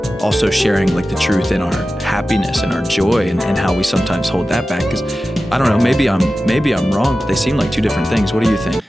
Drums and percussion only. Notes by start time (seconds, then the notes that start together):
0.03 mid tom, shaker
0.19 open hi-hat, shaker
0.31 kick, open hi-hat, shaker
0.47 open hi-hat, high bongo
0.60 shaker
0.76 shaker
0.87 snare, mid tom, open hi-hat, shaker
1.03 open hi-hat
1.17 shaker
1.32 open hi-hat, shaker
1.43 kick, open hi-hat, shaker
1.71 kick, snare, mid tom, shaker
1.88 shaker
2.00 open hi-hat, shaker
2.29 shaker
2.44 open hi-hat, shaker
2.56 kick, open hi-hat, shaker
2.72 open hi-hat, high bongo
2.85 shaker
3.01 shaker
3.12 snare, mid tom, open hi-hat, shaker
3.28 open hi-hat
3.41 shaker
3.56 open hi-hat, shaker
3.68 kick, open hi-hat, shaker
3.96 kick, snare, mid tom, shaker
4.13 shaker
4.24 open hi-hat, shaker
4.53 shaker
4.68 open hi-hat, shaker
4.80 kick, mid tom, open hi-hat, shaker
4.96 open hi-hat, high bongo
5.09 shaker
5.25 shaker
5.36 snare, open hi-hat, shaker
5.52 open hi-hat
5.65 mid tom, shaker
5.80 open hi-hat, shaker
5.92 kick, open hi-hat, shaker
6.20 kick, snare, shaker
6.37 shaker
6.48 mid tom, open hi-hat, shaker
6.77 shaker
6.92 open hi-hat, shaker
7.04 kick, open hi-hat, shaker
7.20 open hi-hat, high bongo
7.33 mid tom, shaker
7.49 shaker
7.61 snare, open hi-hat, shaker
7.77 open hi-hat
7.90 shaker
8.05 open hi-hat, shaker
8.16 kick, mid tom, open hi-hat, shaker
8.44 kick, snare, shaker
8.61 shaker
8.73 open hi-hat, shaker